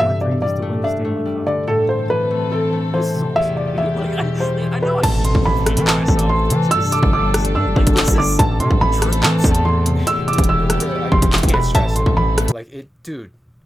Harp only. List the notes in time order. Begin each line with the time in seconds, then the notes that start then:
Already playing: A3 C4
0.00 G2
0.42 G3
0.62 A3
0.84 D4
1.05 A3
1.26 G3
1.46 D3
1.67 A2
2.10 E3
2.31 A3
2.52 C4
2.73 A3
2.94 E3
3.15 C3
3.36 E2
3.78 E3
3.99 G3
4.20 B2
4.40 G3
4.61 E3
4.83 B2
5.03 A2
5.46 E3
5.66 A3
5.87 C4
6.08 A3
6.29 E3
6.51 C3
6.72 G2
7.13 G3
7.34 A3
7.56 D4
7.76 A3
7.97 G3
8.18 D3
8.39 A2
8.81 E3
9.02 A3
9.24 C4
9.44 A3
9.65 E3
9.86 C3
10.07 E2
10.49 E3
10.70 G3
10.91 B3
11.12 G3
11.32 E3
11.54 B2
11.74 A2
12.17 E3
12.38 A3